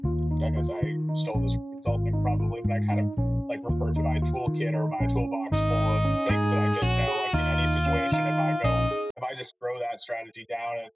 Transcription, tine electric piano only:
X:1
M:7/8
L:1/8
Q:1/4=115
K:Ebm
V:1 name="Tine electric piano"
F E F2 E D2 | F E F2 E D2 | F E F2 E D2 | E2 D E2 D A |
E2 D E2 D A |]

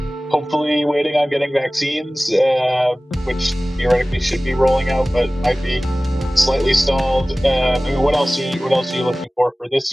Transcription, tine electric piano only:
X:1
M:4/4
L:1/16
Q:"Swing 16ths" 1/4=78
K:Flyd
V:1 name="Tine electric piano"
[D,CF]16 | [F,CA]6- [F,CA] [F,CA]6- [F,CA] [F,CA]2 | [F,CA]6- [F,CA] [F,CA]6- [F,CA] [F,CA]2 |]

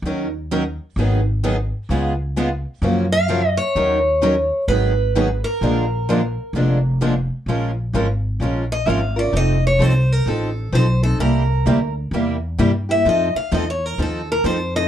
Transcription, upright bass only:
X:1
M:4/4
L:1/8
Q:"Swing" 1/4=129
K:Bbphr
V:1 name="Upright bass" clef=bass
E,,4 A,,,4 | D,,4 G,,4 | E,,4 A,,,4 | B,,,4 F,,,4 |
[K:Fphr] B,,,2 A,,,2 B,,,2 A,,,2 | F,,,2 C,,2 =A,,,2 _C,,2 | C,,2 =D,,2 =E,,2 =G,,2 | F,, z =E,,2 _E,,2 F,,2 |]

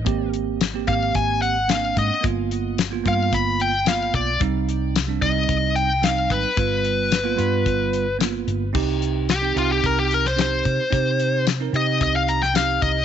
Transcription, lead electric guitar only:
X:1
M:4/4
L:1/16
Q:1/4=110
K:Cm
V:1 name="Lead electric guitar"
z6 f2 a2 ^f2 =f2 e2 | z6 f2 =b2 g2 f2 d2 | z6 e4 g2 f2 =B2- | =B12 z4 |
z4 G2 F G B G B c c4- | c4 z2 e2 e f b g f2 e2 |]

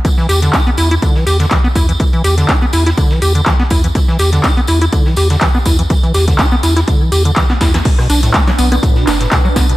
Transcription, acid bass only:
X:1
M:4/4
L:1/16
Q:"Swing 16ths" 1/4=123
K:Edor
V:1 name="Acid bass" clef=bass
E, E, G D, E B, E E D, E, G D, E, B, E E, | E, E, G D, E B, E E D, E, G D, E, B, E E, | E, E, G D, E B, E E D, E, G D, E, B, E E, | E, E, G D, E B, E E D, E, G D, E, B, E E, |
B,, B,, D A,, B, F, B, B, A,, B,, D A,, B,, F, B, B,, |]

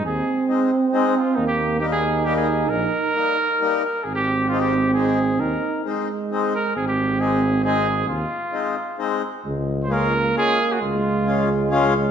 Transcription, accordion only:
X:1
M:3/4
L:1/8
Q:"Swing" 1/4=134
K:Ab
V:1 name="Accordion"
z2 [A,CE] z [A,CE] z | z2 [G,B,E] z [G,B,E] z | z2 [G,B,E] z [G,B,E] z | z2 [A,CE] z [A,CE] z |
z2 [A,CE] z [A,CE] z | z2 [A,CE] z [A,CE] z | z2 [A,CE] z [A,CE] z | [K:Db] z2 [A,DF] z [A,DF] z |
z2 [A,DF] z [A,DF] z |]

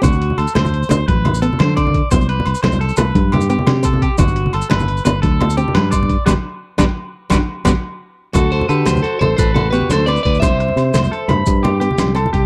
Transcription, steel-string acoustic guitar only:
X:1
M:12/8
L:1/8
Q:3/8=115
K:Dmix
V:1 name="Steel-string acoustic guitar"
C2 z A,2 A,2 z B,2 C2 | B,2 z A,2 A,2 z B,2 C2 | D2 z B,2 B,2 z C2 D2 | [G,B,D] z2 [G,B,D] z2 [G,B,D] z [G,B,D] z3 |
z3 A,2 z3 B,2 C2 | B,,2 z A,2 A,2 z B,2 C2 |]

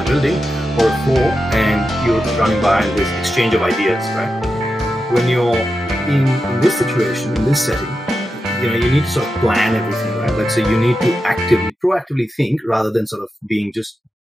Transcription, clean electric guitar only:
X:1
M:4/4
L:1/16
Q:1/4=82
K:Flyd
V:1 name="Clean electric guitar"
[D,A,D]6 [F,,C,F,]2 [C,G,C]2 [F,,C,F,]2 [D,A,] [F,,C,F,]2 [D,A,] | [F,CEA]2 [F,CEA] [CEA] [F,CEA]4- [F,CEA] [CEA] [F,CEA]2 [F,CEA]2 [F,CEA] [CEA] | [G,B,DA]2 [G,B,DA] [B,DA] [G,B,DA]4- [G,B,DA] [B,DA] [G,B,DA]2 [G,B,DA]2 [G,B,DA] [B,DA] | [F,CEA]2 [F,CEA] [CEA] [F,CEA]4- [F,CEA] [CEA] [F,CEA]2 [F,CEA]2 [F,CEA] [CEA] |]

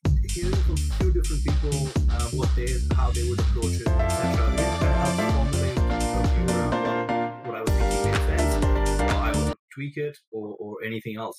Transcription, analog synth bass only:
X:1
M:4/4
L:1/16
Q:"Swing 16ths" 1/4=126
K:Gdor
V:1 name="Analog synth bass" clef=bass
G,,,2 z G,,, z D,,2 G,,,4 C,,2 z D,, z | D,,2 z D,, z A,,,2 D,,4 G,,2 z F,, z | F,,2 z F,, z C,,2 F,,4 A,,2 z F,, z | B,,,2 z B,,, z F,,2 B,,, z8 |
G,,,2 z G,,, z D,,2 G,,,4 C,,2 z D,, z |]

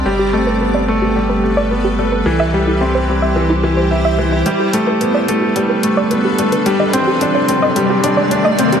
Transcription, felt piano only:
X:1
M:4/4
L:1/8
Q:1/4=109
K:G
V:1 name="Felt piano"
G, A, B, A, G, A, B, A, | E, G, C G, E, E, e E, | G, A, B, A, G, A, B, A, | G, C D C G, D D C |]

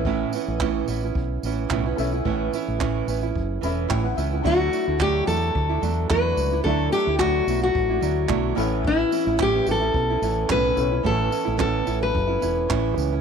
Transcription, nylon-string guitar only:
X:1
M:4/4
L:1/16
Q:"Swing 16ths" 1/4=109
K:D
V:1 name="Nylon-string guitar"
[A,,E,B,CE]2 [E,B,CE]2 [A,,E,B,CE]2 [E,B,CE] [B,CE]3 [E,B,CE]2 [A,,E,B,CE] [B,CE] [E,B,CE] [B,CE] | [A,,E,B,CE]2 [E,B,CE]2 [A,,E,B,CE]2 [E,B,CE] [B,CE]3 [E,B,CE]2 [A,,E,B,CE] [B,CE] [E,B,CE] [B,CE] | [D,F,A,DE]2 [F,A,DE] [A,DE] [D,F,A,DE]2 [F,A,DE]3 [A,DE] [F,A,DE]2 [D,F,A,DE]3 [A,DE] | [D,F,A,DE]2 [F,A,DE] [A,DE] [D,F,A,DE]2 [F,A,DE]3 [A,DE] [F,A,DE]2 [D,F,A,DE]2 [A,,E,B,CE]2- |
[A,,E,B,CE]2 [E,B,CE] [B,CE] [A,,E,B,CE]2 [E,B,CE] [B,CE]2 [B,CE] [E,B,CE]2 [A,,E,B,CE]3 [B,CE] | [A,,E,B,CE]2 [E,B,CE] [B,CE] [A,,E,B,CE]2 [E,B,CE]3 [B,CE] [E,B,CE]2 [A,,E,B,CE]3 [B,CE] |]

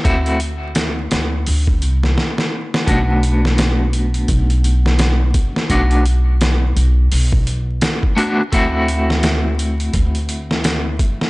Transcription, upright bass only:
X:1
M:4/4
L:1/8
Q:"Swing 16ths" 1/4=85
K:Bphr
V:1 name="Upright bass" clef=bass
D,,3 D,, D,, C,, z2 | B,,,4 B,,,3 z | B,,,3 B,,, B,,,2 z2 | D,,4 D,,3 z |]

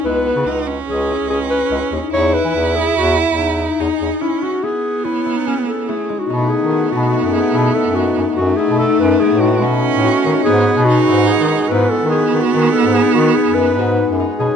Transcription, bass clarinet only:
X:1
M:5/4
L:1/16
Q:1/4=144
K:Bmix
V:1 name="Bass clarinet" clef=bass
C,,3 C, C,,4 C,,3 C,,4- C,, C,, z D,, z | E,,3 E, E,,4 E,,3 E,,4- E,, E,, z E,, z | z16 z4 | B,,3 D,3 B,,3 F,,2 z B,,2 z F,,3 F,, z |
F,,2 z B,,2 z F,,2 z A,,3 B,,3 A,,2 z D, z | G,,3 B,,3 G,,3 D,2 z G,,2 z D,3 D, z | D,2 z G,,2 z D,2 z F,,3 G,,3 F,,2 z B,, z |]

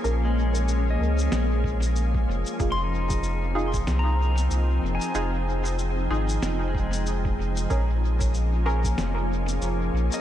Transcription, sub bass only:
X:1
M:4/4
L:1/8
Q:"Swing 16ths" 1/4=94
K:Fm
V:1 name="Sub bass" clef=bass
B,,,3 D,, B,,,3 F,,, | F,,,4 C,,2 C,, F,,, | F,,,3 A,,, F,,,3 F,,, | B,,,4 F,,,2 F,,, B,,, |]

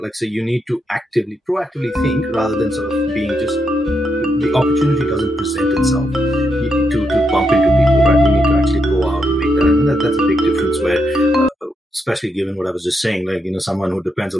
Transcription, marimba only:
X:1
M:5/4
L:1/8
Q:1/4=156
K:Dmix
V:1 name="Marimba"
z8 z2 | C2 E D2 D2 F E D- | D E D F D E F E E D | C2 E D2 D2 F E D- |
D E D E D E F E E D | D2 E D E F2 F D C |]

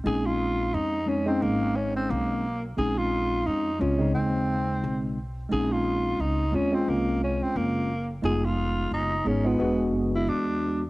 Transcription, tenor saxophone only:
X:1
M:4/4
L:1/16
Q:"Swing 16ths" 1/4=88
K:Bbm
V:1 name="Tenor saxophone"
A F3 E2 D C B,2 D C B,3 z | A F3 E2 D2 C6 z2 | A F3 E2 D C B,2 D C B,3 z | A F3 E2 D _C2 z2 =E =D3 z |]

